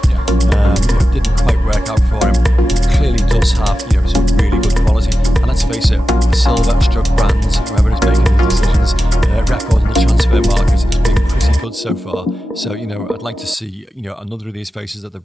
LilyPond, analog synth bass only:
\new Staff \with { instrumentName = "Analog synth bass" } { \clef bass \time 4/4 \key ees \minor \tempo 4 = 124 ees,,8 bes,,4 ees,,2 r8 | ees,,8 bes,,4 ees,,2 r8 | ees,,4. ees,,2 r8 | ees,,8 bes,,4 ees,,2 r8 |
ees,,8 bes,,4 ees,,2 r8 | ees,,8 bes,,4 ees,,4. f,,8 des,8 | r1 | }